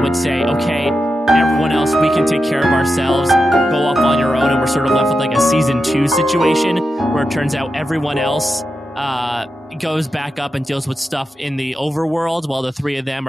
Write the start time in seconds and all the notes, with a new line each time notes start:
Already playing: F2 F5 F6
0.40 A#3 D4 G#4
0.85 A#3 D4 G#4
1.28 D#2 G5 G6
1.72 D#4 G4
1.93 D#5 D#6
2.17 A#3 D#4 G4
2.62 F2 G#5 G#6
3.08 C4 F4
3.29 G5 G6
3.52 G#3 C4 F4 F5 F6
3.96 D#2 D#5 D#6
4.41 C4 G#4 F5 F6
4.88 G#3 C4 G#4 D#5 D#6
5.35 D#2 C#5 C#6
5.85 D#4 G4
6.12 C5 C6
6.40 A#3 D#4 G4 A#4 A#5
6.98 G#1 D#2 G#5
8.13 G#4 C5
8.18 D#5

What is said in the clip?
would say, okay, everyone else, we can take care of ourselves go off on your own and we're sort of left with like a season two situation where it turns out everyone else uh, goes back up and deals with stuff in the overworld while the three of them